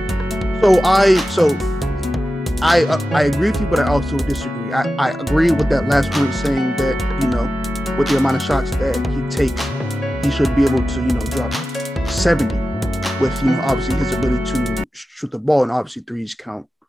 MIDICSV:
0, 0, Header, 1, 6, 480
1, 0, Start_track
1, 0, Tempo, 431655
1, 101, Time_signature, 4, 2, 24, 8
1, 16500, End_track
2, 0, Start_track
2, 0, Title_t, "Woodwind section"
2, 0, Program_c, 0, 71
2, 0, Note_on_c, 0, 54, 84
2, 0, Note_on_c, 0, 61, 79
2, 0, Note_on_c, 0, 64, 78
2, 0, Note_on_c, 0, 69, 94
2, 1984, Note_off_c, 0, 54, 0
2, 1984, Note_off_c, 0, 69, 0
2, 2022, Note_on_c, 0, 49, 89
2, 2022, Note_on_c, 0, 71, 99
2, 5671, Note_off_c, 0, 49, 0
2, 5671, Note_off_c, 0, 61, 0
2, 5671, Note_off_c, 0, 64, 0
2, 5671, Note_off_c, 0, 71, 0
2, 5860, Note_on_c, 0, 61, 80
2, 5861, Note_on_c, 0, 54, 90
2, 5861, Note_on_c, 0, 69, 94
2, 5862, Note_on_c, 0, 64, 82
2, 9663, Note_off_c, 0, 54, 0
2, 9663, Note_off_c, 0, 64, 0
2, 9663, Note_off_c, 0, 69, 0
2, 9701, Note_on_c, 0, 49, 87
2, 9701, Note_on_c, 0, 64, 83
2, 9701, Note_on_c, 0, 71, 97
2, 13353, Note_off_c, 0, 49, 0
2, 13353, Note_off_c, 0, 61, 0
2, 13353, Note_off_c, 0, 64, 0
2, 13353, Note_off_c, 0, 71, 0
2, 13542, Note_on_c, 0, 54, 86
2, 13542, Note_on_c, 0, 61, 81
2, 13542, Note_on_c, 0, 64, 81
2, 13543, Note_on_c, 0, 69, 100
2, 16500, Note_off_c, 0, 54, 0
2, 16500, Note_off_c, 0, 61, 0
2, 16500, Note_off_c, 0, 64, 0
2, 16500, Note_off_c, 0, 69, 0
2, 16500, End_track
3, 0, Start_track
3, 0, Title_t, "Harp"
3, 0, Program_c, 1, 46
3, 0, Note_on_c, 1, 57, 76
3, 0, Note_on_c, 1, 64, 84
3, 0, Note_on_c, 1, 66, 87
3, 0, Note_on_c, 1, 78, 100
3, 106, Note_on_c, 1, 54, 96
3, 334, Note_off_c, 1, 57, 0
3, 338, Note_on_c, 1, 57, 85
3, 847, Note_off_c, 1, 64, 0
3, 1049, Note_off_c, 1, 54, 0
3, 1062, Note_on_c, 1, 54, 100
3, 1411, Note_off_c, 1, 78, 0
3, 1543, Note_on_c, 1, 78, 93
3, 1781, Note_off_c, 1, 66, 0
3, 1786, Note_on_c, 1, 66, 88
3, 2021, Note_on_c, 1, 49, 93
3, 2077, Note_off_c, 1, 54, 0
3, 2263, Note_on_c, 1, 59, 81
3, 2964, Note_off_c, 1, 49, 0
3, 2978, Note_on_c, 1, 49, 90
3, 3330, Note_off_c, 1, 78, 0
3, 3461, Note_on_c, 1, 73, 97
3, 3700, Note_on_c, 1, 64, 83
3, 3931, Note_off_c, 1, 49, 0
3, 3944, Note_on_c, 1, 49, 96
3, 4040, Note_off_c, 1, 57, 0
3, 4178, Note_off_c, 1, 59, 0
3, 4183, Note_on_c, 1, 59, 88
3, 4495, Note_off_c, 1, 66, 0
3, 4889, Note_off_c, 1, 49, 0
3, 4903, Note_on_c, 1, 49, 91
3, 5378, Note_off_c, 1, 73, 0
3, 5383, Note_on_c, 1, 73, 89
3, 5619, Note_off_c, 1, 64, 0
3, 5624, Note_on_c, 1, 64, 84
3, 5862, Note_on_c, 1, 54, 94
3, 5917, Note_off_c, 1, 49, 0
3, 6108, Note_on_c, 1, 57, 78
3, 6806, Note_off_c, 1, 54, 0
3, 6819, Note_on_c, 1, 54, 93
3, 7303, Note_on_c, 1, 78, 97
3, 7508, Note_off_c, 1, 73, 0
3, 7545, Note_on_c, 1, 66, 90
3, 7636, Note_off_c, 1, 59, 0
3, 7774, Note_off_c, 1, 54, 0
3, 7787, Note_on_c, 1, 54, 96
3, 8014, Note_off_c, 1, 57, 0
3, 8019, Note_on_c, 1, 57, 87
3, 8528, Note_off_c, 1, 64, 0
3, 8728, Note_off_c, 1, 54, 0
3, 8742, Note_on_c, 1, 54, 98
3, 9091, Note_off_c, 1, 78, 0
3, 9222, Note_on_c, 1, 78, 97
3, 9461, Note_off_c, 1, 66, 0
3, 9466, Note_on_c, 1, 66, 92
3, 9700, Note_on_c, 1, 49, 93
3, 9757, Note_off_c, 1, 54, 0
3, 9942, Note_on_c, 1, 59, 80
3, 10644, Note_off_c, 1, 49, 0
3, 10658, Note_on_c, 1, 49, 93
3, 11010, Note_off_c, 1, 78, 0
3, 11141, Note_on_c, 1, 73, 95
3, 11381, Note_on_c, 1, 64, 85
3, 11612, Note_off_c, 1, 49, 0
3, 11625, Note_on_c, 1, 49, 101
3, 11720, Note_off_c, 1, 57, 0
3, 11859, Note_off_c, 1, 59, 0
3, 11863, Note_on_c, 1, 59, 89
3, 12175, Note_off_c, 1, 66, 0
3, 12570, Note_off_c, 1, 49, 0
3, 12583, Note_on_c, 1, 49, 91
3, 13058, Note_off_c, 1, 73, 0
3, 13063, Note_on_c, 1, 73, 89
3, 13298, Note_off_c, 1, 64, 0
3, 13302, Note_on_c, 1, 64, 89
3, 13541, Note_on_c, 1, 54, 94
3, 13597, Note_off_c, 1, 49, 0
3, 13787, Note_on_c, 1, 57, 76
3, 14486, Note_off_c, 1, 54, 0
3, 14499, Note_on_c, 1, 54, 91
3, 14983, Note_on_c, 1, 78, 100
3, 15189, Note_off_c, 1, 73, 0
3, 15225, Note_on_c, 1, 66, 89
3, 15317, Note_off_c, 1, 59, 0
3, 15454, Note_off_c, 1, 54, 0
3, 15468, Note_on_c, 1, 54, 97
3, 15695, Note_off_c, 1, 57, 0
3, 15699, Note_on_c, 1, 57, 83
3, 16206, Note_off_c, 1, 64, 0
3, 16410, Note_off_c, 1, 54, 0
3, 16423, Note_on_c, 1, 54, 97
3, 16500, Note_off_c, 1, 54, 0
3, 16500, Note_off_c, 1, 57, 0
3, 16500, Note_off_c, 1, 66, 0
3, 16500, Note_off_c, 1, 78, 0
3, 16500, End_track
4, 0, Start_track
4, 0, Title_t, "Synth pluck"
4, 0, Program_c, 2, 84
4, 0, Note_on_c, 2, 52, 98
4, 101, Note_on_c, 2, 42, 95
4, 821, Note_off_c, 2, 52, 0
4, 1301, Note_off_c, 2, 42, 0
4, 1541, Note_on_c, 2, 52, 83
4, 2020, Note_on_c, 2, 49, 100
4, 2021, Note_off_c, 2, 52, 0
4, 3221, Note_off_c, 2, 49, 0
4, 3461, Note_on_c, 2, 52, 91
4, 3941, Note_on_c, 2, 49, 97
4, 4661, Note_off_c, 2, 52, 0
4, 5141, Note_off_c, 2, 49, 0
4, 5381, Note_on_c, 2, 52, 91
4, 5861, Note_off_c, 2, 52, 0
4, 13541, Note_on_c, 2, 42, 98
4, 14741, Note_off_c, 2, 42, 0
4, 14982, Note_on_c, 2, 52, 96
4, 15463, Note_on_c, 2, 42, 96
4, 16181, Note_off_c, 2, 52, 0
4, 16500, Note_off_c, 2, 42, 0
4, 16500, End_track
5, 0, Start_track
5, 0, Title_t, "808-style bass"
5, 0, Program_c, 3, 38
5, 101, Note_on_c, 3, 30, 112
5, 447, Note_off_c, 3, 30, 0
5, 461, Note_on_c, 3, 30, 105
5, 1421, Note_on_c, 3, 42, 103
5, 1438, Note_off_c, 3, 30, 0
5, 1763, Note_off_c, 3, 42, 0
5, 1781, Note_on_c, 3, 30, 105
5, 2011, Note_off_c, 3, 30, 0
5, 2021, Note_on_c, 3, 37, 118
5, 2367, Note_off_c, 3, 37, 0
5, 2380, Note_on_c, 3, 49, 103
5, 2726, Note_off_c, 3, 49, 0
5, 2741, Note_on_c, 3, 37, 110
5, 3100, Note_on_c, 3, 49, 104
5, 3117, Note_off_c, 3, 37, 0
5, 3215, Note_off_c, 3, 49, 0
5, 3221, Note_on_c, 3, 44, 108
5, 3582, Note_on_c, 3, 35, 97
5, 3598, Note_off_c, 3, 44, 0
5, 3695, Note_off_c, 3, 35, 0
5, 3702, Note_on_c, 3, 37, 103
5, 3932, Note_off_c, 3, 37, 0
5, 3941, Note_on_c, 3, 37, 109
5, 4181, Note_on_c, 3, 40, 102
5, 4197, Note_off_c, 3, 37, 0
5, 4295, Note_off_c, 3, 40, 0
5, 4302, Note_on_c, 3, 37, 100
5, 4647, Note_off_c, 3, 37, 0
5, 4661, Note_on_c, 3, 37, 110
5, 4901, Note_off_c, 3, 37, 0
5, 5861, Note_on_c, 3, 30, 111
5, 6101, Note_on_c, 3, 42, 103
5, 6117, Note_off_c, 3, 30, 0
5, 6215, Note_off_c, 3, 42, 0
5, 6221, Note_on_c, 3, 30, 112
5, 6461, Note_on_c, 3, 45, 101
5, 6478, Note_off_c, 3, 30, 0
5, 6575, Note_off_c, 3, 45, 0
5, 6581, Note_on_c, 3, 42, 106
5, 7042, Note_off_c, 3, 42, 0
5, 7062, Note_on_c, 3, 30, 105
5, 7292, Note_off_c, 3, 30, 0
5, 7542, Note_on_c, 3, 30, 105
5, 7772, Note_off_c, 3, 30, 0
5, 7781, Note_on_c, 3, 30, 120
5, 8127, Note_off_c, 3, 30, 0
5, 8140, Note_on_c, 3, 30, 105
5, 9101, Note_on_c, 3, 42, 102
5, 9118, Note_off_c, 3, 30, 0
5, 9443, Note_off_c, 3, 42, 0
5, 9461, Note_on_c, 3, 30, 106
5, 9692, Note_off_c, 3, 30, 0
5, 9701, Note_on_c, 3, 37, 117
5, 10047, Note_off_c, 3, 37, 0
5, 10061, Note_on_c, 3, 49, 99
5, 10407, Note_off_c, 3, 49, 0
5, 10420, Note_on_c, 3, 37, 107
5, 10781, Note_on_c, 3, 49, 109
5, 10798, Note_off_c, 3, 37, 0
5, 10895, Note_off_c, 3, 49, 0
5, 10901, Note_on_c, 3, 44, 110
5, 11262, Note_on_c, 3, 35, 96
5, 11278, Note_off_c, 3, 44, 0
5, 11375, Note_off_c, 3, 35, 0
5, 11381, Note_on_c, 3, 37, 108
5, 11612, Note_off_c, 3, 37, 0
5, 11621, Note_on_c, 3, 37, 114
5, 11861, Note_on_c, 3, 40, 103
5, 11878, Note_off_c, 3, 37, 0
5, 11975, Note_off_c, 3, 40, 0
5, 11980, Note_on_c, 3, 37, 103
5, 12327, Note_off_c, 3, 37, 0
5, 12341, Note_on_c, 3, 37, 109
5, 12822, Note_on_c, 3, 52, 97
5, 12839, Note_off_c, 3, 37, 0
5, 12936, Note_off_c, 3, 52, 0
5, 13301, Note_on_c, 3, 37, 105
5, 13532, Note_off_c, 3, 37, 0
5, 13540, Note_on_c, 3, 30, 109
5, 13781, Note_on_c, 3, 42, 105
5, 13798, Note_off_c, 3, 30, 0
5, 13895, Note_off_c, 3, 42, 0
5, 13900, Note_on_c, 3, 30, 108
5, 14140, Note_on_c, 3, 45, 103
5, 14157, Note_off_c, 3, 30, 0
5, 14255, Note_off_c, 3, 45, 0
5, 14261, Note_on_c, 3, 42, 105
5, 14722, Note_off_c, 3, 42, 0
5, 14740, Note_on_c, 3, 30, 106
5, 14971, Note_off_c, 3, 30, 0
5, 15221, Note_on_c, 3, 30, 105
5, 15452, Note_off_c, 3, 30, 0
5, 15462, Note_on_c, 3, 30, 118
5, 15807, Note_off_c, 3, 30, 0
5, 15821, Note_on_c, 3, 30, 109
5, 16500, Note_off_c, 3, 30, 0
5, 16500, End_track
6, 0, Start_track
6, 0, Title_t, "Drums"
6, 101, Note_on_c, 9, 36, 112
6, 101, Note_on_c, 9, 42, 81
6, 212, Note_off_c, 9, 36, 0
6, 213, Note_off_c, 9, 42, 0
6, 222, Note_on_c, 9, 37, 68
6, 333, Note_off_c, 9, 37, 0
6, 341, Note_on_c, 9, 42, 85
6, 453, Note_off_c, 9, 42, 0
6, 461, Note_on_c, 9, 36, 99
6, 572, Note_off_c, 9, 36, 0
6, 820, Note_on_c, 9, 42, 82
6, 931, Note_off_c, 9, 42, 0
6, 942, Note_on_c, 9, 42, 81
6, 1054, Note_off_c, 9, 42, 0
6, 1060, Note_on_c, 9, 42, 76
6, 1171, Note_off_c, 9, 42, 0
6, 1300, Note_on_c, 9, 39, 116
6, 1411, Note_off_c, 9, 39, 0
6, 1420, Note_on_c, 9, 42, 70
6, 1531, Note_off_c, 9, 42, 0
6, 1540, Note_on_c, 9, 42, 41
6, 1651, Note_off_c, 9, 42, 0
6, 1660, Note_on_c, 9, 42, 86
6, 1771, Note_off_c, 9, 42, 0
6, 1780, Note_on_c, 9, 46, 58
6, 1781, Note_on_c, 9, 36, 97
6, 1891, Note_off_c, 9, 46, 0
6, 1892, Note_off_c, 9, 36, 0
6, 2020, Note_on_c, 9, 42, 83
6, 2021, Note_on_c, 9, 36, 117
6, 2131, Note_off_c, 9, 42, 0
6, 2132, Note_off_c, 9, 36, 0
6, 2260, Note_on_c, 9, 42, 88
6, 2371, Note_off_c, 9, 42, 0
6, 2380, Note_on_c, 9, 36, 98
6, 2492, Note_off_c, 9, 36, 0
6, 2739, Note_on_c, 9, 42, 83
6, 2740, Note_on_c, 9, 36, 96
6, 2850, Note_off_c, 9, 42, 0
6, 2852, Note_off_c, 9, 36, 0
6, 2863, Note_on_c, 9, 42, 79
6, 2974, Note_off_c, 9, 42, 0
6, 2981, Note_on_c, 9, 39, 119
6, 3093, Note_off_c, 9, 39, 0
6, 3336, Note_on_c, 9, 42, 72
6, 3447, Note_off_c, 9, 42, 0
6, 3701, Note_on_c, 9, 42, 80
6, 3812, Note_off_c, 9, 42, 0
6, 3941, Note_on_c, 9, 36, 114
6, 3941, Note_on_c, 9, 42, 79
6, 4053, Note_off_c, 9, 36, 0
6, 4053, Note_off_c, 9, 42, 0
6, 4182, Note_on_c, 9, 37, 94
6, 4182, Note_on_c, 9, 42, 84
6, 4293, Note_off_c, 9, 37, 0
6, 4293, Note_off_c, 9, 42, 0
6, 4301, Note_on_c, 9, 36, 96
6, 4413, Note_off_c, 9, 36, 0
6, 4661, Note_on_c, 9, 36, 91
6, 4661, Note_on_c, 9, 42, 85
6, 4772, Note_off_c, 9, 36, 0
6, 4772, Note_off_c, 9, 42, 0
6, 4782, Note_on_c, 9, 42, 48
6, 4843, Note_off_c, 9, 42, 0
6, 4843, Note_on_c, 9, 42, 60
6, 4954, Note_off_c, 9, 42, 0
6, 5861, Note_on_c, 9, 36, 113
6, 5861, Note_on_c, 9, 42, 84
6, 5972, Note_off_c, 9, 42, 0
6, 5973, Note_off_c, 9, 36, 0
6, 6102, Note_on_c, 9, 42, 88
6, 6213, Note_off_c, 9, 42, 0
6, 6221, Note_on_c, 9, 36, 100
6, 6332, Note_off_c, 9, 36, 0
6, 6580, Note_on_c, 9, 42, 85
6, 6581, Note_on_c, 9, 36, 92
6, 6691, Note_off_c, 9, 42, 0
6, 6692, Note_off_c, 9, 36, 0
6, 6703, Note_on_c, 9, 42, 80
6, 6814, Note_off_c, 9, 42, 0
6, 6822, Note_on_c, 9, 39, 119
6, 6933, Note_off_c, 9, 39, 0
6, 7176, Note_on_c, 9, 42, 72
6, 7288, Note_off_c, 9, 42, 0
6, 7542, Note_on_c, 9, 42, 82
6, 7653, Note_off_c, 9, 42, 0
6, 7781, Note_on_c, 9, 36, 112
6, 7781, Note_on_c, 9, 42, 81
6, 7892, Note_off_c, 9, 36, 0
6, 7892, Note_off_c, 9, 42, 0
6, 7901, Note_on_c, 9, 37, 70
6, 8012, Note_off_c, 9, 37, 0
6, 8021, Note_on_c, 9, 42, 85
6, 8132, Note_off_c, 9, 42, 0
6, 8141, Note_on_c, 9, 36, 99
6, 8252, Note_off_c, 9, 36, 0
6, 8500, Note_on_c, 9, 42, 85
6, 8611, Note_off_c, 9, 42, 0
6, 8623, Note_on_c, 9, 42, 81
6, 8735, Note_off_c, 9, 42, 0
6, 8740, Note_on_c, 9, 42, 77
6, 8851, Note_off_c, 9, 42, 0
6, 8981, Note_on_c, 9, 39, 121
6, 9092, Note_off_c, 9, 39, 0
6, 9102, Note_on_c, 9, 42, 66
6, 9213, Note_off_c, 9, 42, 0
6, 9222, Note_on_c, 9, 42, 42
6, 9333, Note_off_c, 9, 42, 0
6, 9341, Note_on_c, 9, 42, 90
6, 9452, Note_off_c, 9, 42, 0
6, 9461, Note_on_c, 9, 36, 98
6, 9461, Note_on_c, 9, 46, 57
6, 9572, Note_off_c, 9, 36, 0
6, 9572, Note_off_c, 9, 46, 0
6, 9701, Note_on_c, 9, 36, 118
6, 9701, Note_on_c, 9, 42, 84
6, 9812, Note_off_c, 9, 36, 0
6, 9812, Note_off_c, 9, 42, 0
6, 9941, Note_on_c, 9, 42, 87
6, 10052, Note_off_c, 9, 42, 0
6, 10061, Note_on_c, 9, 36, 101
6, 10172, Note_off_c, 9, 36, 0
6, 10419, Note_on_c, 9, 42, 82
6, 10420, Note_on_c, 9, 36, 96
6, 10530, Note_off_c, 9, 42, 0
6, 10532, Note_off_c, 9, 36, 0
6, 10542, Note_on_c, 9, 42, 78
6, 10654, Note_off_c, 9, 42, 0
6, 10661, Note_on_c, 9, 39, 119
6, 10772, Note_off_c, 9, 39, 0
6, 11015, Note_on_c, 9, 42, 73
6, 11126, Note_off_c, 9, 42, 0
6, 11381, Note_on_c, 9, 42, 81
6, 11492, Note_off_c, 9, 42, 0
6, 11621, Note_on_c, 9, 36, 115
6, 11621, Note_on_c, 9, 42, 83
6, 11732, Note_off_c, 9, 36, 0
6, 11732, Note_off_c, 9, 42, 0
6, 11861, Note_on_c, 9, 37, 94
6, 11861, Note_on_c, 9, 42, 84
6, 11973, Note_off_c, 9, 37, 0
6, 11973, Note_off_c, 9, 42, 0
6, 11981, Note_on_c, 9, 36, 98
6, 12092, Note_off_c, 9, 36, 0
6, 12340, Note_on_c, 9, 42, 83
6, 12341, Note_on_c, 9, 36, 91
6, 12451, Note_off_c, 9, 42, 0
6, 12452, Note_off_c, 9, 36, 0
6, 12461, Note_on_c, 9, 42, 47
6, 12521, Note_off_c, 9, 42, 0
6, 12521, Note_on_c, 9, 42, 58
6, 12581, Note_off_c, 9, 42, 0
6, 12581, Note_on_c, 9, 42, 75
6, 12641, Note_off_c, 9, 42, 0
6, 12641, Note_on_c, 9, 42, 85
6, 12752, Note_off_c, 9, 42, 0
6, 12820, Note_on_c, 9, 39, 122
6, 12931, Note_off_c, 9, 39, 0
6, 12941, Note_on_c, 9, 42, 42
6, 13001, Note_off_c, 9, 42, 0
6, 13001, Note_on_c, 9, 42, 51
6, 13061, Note_off_c, 9, 42, 0
6, 13061, Note_on_c, 9, 42, 63
6, 13120, Note_off_c, 9, 42, 0
6, 13120, Note_on_c, 9, 42, 72
6, 13181, Note_off_c, 9, 42, 0
6, 13181, Note_on_c, 9, 42, 85
6, 13292, Note_off_c, 9, 42, 0
6, 13301, Note_on_c, 9, 36, 95
6, 13412, Note_off_c, 9, 36, 0
6, 13419, Note_on_c, 9, 39, 69
6, 13531, Note_off_c, 9, 39, 0
6, 13539, Note_on_c, 9, 42, 81
6, 13541, Note_on_c, 9, 36, 118
6, 13651, Note_off_c, 9, 42, 0
6, 13652, Note_off_c, 9, 36, 0
6, 13780, Note_on_c, 9, 42, 84
6, 13891, Note_off_c, 9, 42, 0
6, 13900, Note_on_c, 9, 36, 97
6, 14012, Note_off_c, 9, 36, 0
6, 14259, Note_on_c, 9, 42, 80
6, 14260, Note_on_c, 9, 36, 93
6, 14371, Note_off_c, 9, 42, 0
6, 14372, Note_off_c, 9, 36, 0
6, 14383, Note_on_c, 9, 42, 80
6, 14494, Note_off_c, 9, 42, 0
6, 14502, Note_on_c, 9, 39, 122
6, 14613, Note_off_c, 9, 39, 0
6, 14856, Note_on_c, 9, 42, 73
6, 14967, Note_off_c, 9, 42, 0
6, 15221, Note_on_c, 9, 42, 81
6, 15332, Note_off_c, 9, 42, 0
6, 15462, Note_on_c, 9, 36, 116
6, 15462, Note_on_c, 9, 42, 82
6, 15573, Note_off_c, 9, 36, 0
6, 15573, Note_off_c, 9, 42, 0
6, 15582, Note_on_c, 9, 37, 71
6, 15693, Note_off_c, 9, 37, 0
6, 15702, Note_on_c, 9, 42, 87
6, 15813, Note_off_c, 9, 42, 0
6, 15821, Note_on_c, 9, 36, 100
6, 15932, Note_off_c, 9, 36, 0
6, 16181, Note_on_c, 9, 42, 82
6, 16292, Note_off_c, 9, 42, 0
6, 16303, Note_on_c, 9, 42, 78
6, 16414, Note_off_c, 9, 42, 0
6, 16420, Note_on_c, 9, 42, 77
6, 16500, Note_off_c, 9, 42, 0
6, 16500, End_track
0, 0, End_of_file